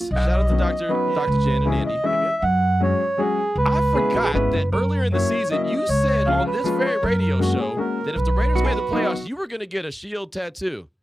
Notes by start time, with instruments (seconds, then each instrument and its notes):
0.11 upright bass B1, accordion D#5
0.50 upright piano F#3 B3 C#4 D#4
0.89 upright piano F#3 B3 C#4 D#4, accordion B4
1.28 upright bass C#2
1.65 upright piano E3 G#3 C#4 E4, accordion G#4
1.86 accordion D#5
2.04 upright piano E3 G#3 C#4 E4, accordion E5
2.42 upright bass F#2, accordion F#5
2.80 upright piano F#3 G#3 C#4 F#4, accordion C#5
3.18 upright piano F#3 G#3 C#4 F#4, accordion G#4
3.56 upright bass C#2, accordion B4
3.95 upright piano G#3 B3 C#4 E4, hollow-body jazz guitar G#4
4.14 upright bass A#1, hollow-body jazz guitar F#4
4.24 hollow-body jazz guitar G#4
4.34 upright bass G#1, upright piano G#3 B3 C#4 E4, hollow-body jazz guitar B4
4.53 upright bass F#1
4.72 upright bass F#2, hollow-body jazz guitar A#4
5.12 upright piano F#3 A#3 C#4 E4, accordion C#5
5.51 upright piano F#3 A#3 C#4 E4, accordion D#5
5.64 accordion D#5
5.76 accordion D#5
5.89 upright bass C#2, accordion C#5
6.27 upright piano F3 G#3 C#4 F4, accordion F5
6.47 accordion B4
6.64 upright piano F3 G#3 C#4 F4
6.85 accordion C#5
7.03 upright bass F#2, accordion A#4
7.21 accordion A#4
7.39 upright piano G#3 A#3 C#4 F#4, accordion F#4
7.60 accordion G#4
7.77 upright piano G#3 A#3 C#4 F#4, accordion A#4
8.16 upright bass B1, accordion B4
8.55 upright piano F#3 B3 D#4 F#4, hollow-body jazz guitar F#4
8.64 hollow-body jazz guitar G#4
8.73 hollow-body jazz guitar F#4
8.93 upright piano F#3 B3 D#4 F#4, hollow-body jazz guitar D#4
9.02 hollow-body jazz guitar F#4